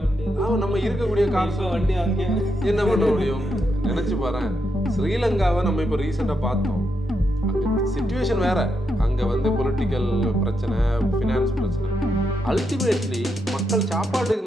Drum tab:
HH |----------------|----------------|----------------|----------------|
SD |----------------|----------------|----------------|----------------|
T2 |-------o---o---o|-------o---o---o|--o----o---o---o|-------o---o---o|

HH |----------------|----------------|----------------|xxoxxxoxxxoxxxox|
SD |----------------|----------------|----------------|o--o--o-o-----o-|
T2 |-------o---o---o|-------o---o---o|--o----o---o---o|----------------|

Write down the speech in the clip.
வண்டி நம்ம இருக்கக்கூடிய இப்ப வண்டி அங்கே என்ன பண்ண முடியும்? நினைச்சு பாரேன். ஸ்ரீலங்காவை நம்ம இப்போ ரீசெண்டாக பார்த்தோம். அங்கே சுச்சுவேஷன் வேற. அங்கே வந்து பொலிட்டிக்கல் பிரச்சனை ஃபினான்ஸ் பிரச்சனை. அல்டிமேட்லி மக்கள் சாப்பாட்டுக்கு